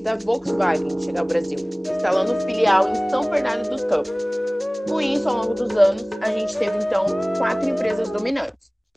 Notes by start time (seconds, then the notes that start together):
Already playing: F#3 C#4 D#4 E4 G#4 A#4
0.07 shaker
0.20 shaker
0.34 shaker
0.46 F#3 C#4 D#4 E4 G#4 A#4, shaker
0.62 shaker
0.75 shaker
0.89 shaker
1.02 shaker
1.16 shaker
1.30 shaker
1.44 shaker
1.58 shaker
1.72 shaker
1.85 D#5, shaker
1.99 shaker
2.12 F#3 C#4 D#4 E4 G#4 A#4 D#5, shaker
2.27 shaker
2.40 shaker
2.54 shaker
2.66 G#3 D#4 F#4 G#4 B4 F#5, shaker
2.82 shaker
2.95 shaker
3.10 shaker
3.22 D#5, shaker
3.37 shaker
3.50 shaker
3.64 shaker
3.78 B4, shaker
3.92 shaker
4.05 B4, shaker
4.19 shaker
4.32 shaker
4.47 shaker
4.60 C#5, shaker
4.74 shaker
4.86 G#3 D#4 F#4 B4 C#5, shaker
5.02 shaker
5.15 shaker
5.30 shaker
5.43 shaker
5.57 shaker
5.70 cross-stick, shaker
5.84 shaker
5.98 shaker
6.12 cross-stick, shaker
6.25 D#5, shaker
6.40 shaker
6.53 D#5, shaker
6.67 cross-stick, shaker
6.81 shaker
6.95 shaker
7.06 F#3 C#4 E4 F#4 G#4 A#4 D#5, shaker
7.19 E5, shaker
7.35 shaker
7.50 shaker
7.63 D#5, shaker
7.77 shaker
7.90 cross-stick, shaker
8.04 G#4, shaker
8.18 shaker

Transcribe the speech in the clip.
da Volkswagen chegar ao Brasil, instalando filial em São Bernardo dos Campos. Com isso, ao longo dos anos, a gente teve então quatro empresas dominantes: